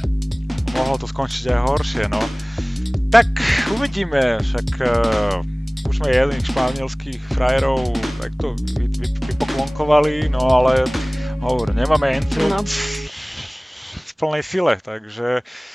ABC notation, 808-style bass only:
X:1
M:4/4
L:1/8
Q:1/4=165
K:C#m
V:1 name="808-style bass" clef=bass
G,,,8 | G,,,6 F,,, B,,, | G,,,8 | G,,,4 G,,,4 |
G,,,8 | G,,,6 F,,, B,,, | G,,,8 | G,,,4 G,,,4 |
G,,,8 |]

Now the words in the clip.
Mohlo to skončiť aj horšie, no. Tak uvidíme, však uh, už sme jedných španielských frajerov takto vy, vy, vypoklonkovali, no ale hovor, nemáme Enfield no. v plnej sile, takže